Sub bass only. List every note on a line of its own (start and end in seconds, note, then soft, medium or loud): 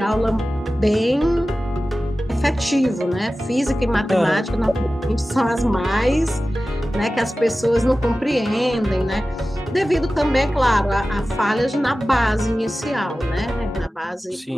0.12 0.41 F#1 medium
0.39 0.59 C#2 loud
0.66 0.86 C#2 medium
1.21 1.41 F1 loud
1.48 2.26 F#1 loud
2.30 2.62 C#2 loud
3.66 3.98 F#1 loud
4.48 4.68 F#1 loud
4.75 4.95 C#2 loud
5.03 5.23 C#2 medium
5.57 5.77 F#1 medium
5.85 6.62 G#1 loud
6.67 6.98 D#1 medium
7.75 8.15 A#1 loud
8.85 9.05 A#1 loud
9.12 9.32 D#1 loud
9.39 9.59 D#1 loud
9.94 10.14 F#1 medium
10.21 10.99 G#1 loud
11.03 11.34 D#1 loud
12.12 12.52 A#1 loud
13.21 13.41 A#1 medium
13.48 13.68 D#1 loud
13.75 13.88 D#1 medium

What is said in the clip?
aula bem efetivo, né? Física e matemática uhum. normalmente são as mais, né, que as pessoas não compreendem, né? Devido também, claro, a, a falhas na base inicial, né? Na base Sim.